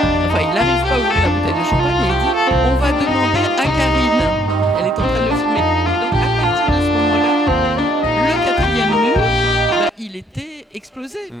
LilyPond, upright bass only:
\new Staff \with { instrumentName = "Upright bass" } { \clef bass \time 9/8 \key bes \major \tempo 4. = 73 f,4 c,4 f,4 c,4. | c,4 g,4 c,4 g,4. | bes,,4 f,4 bes,,4 f,4. | ees,4 bes,,4 ees,4 bes,,4. | }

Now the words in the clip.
Enfin, il n'arrive pas à ouvrir la bouteille de champagne et il dit On va demander à Karine. Elle est en train de le filmer. Et donc, à partir de ce moment-là, le quatrième mur, bah, il était explosé, Mm.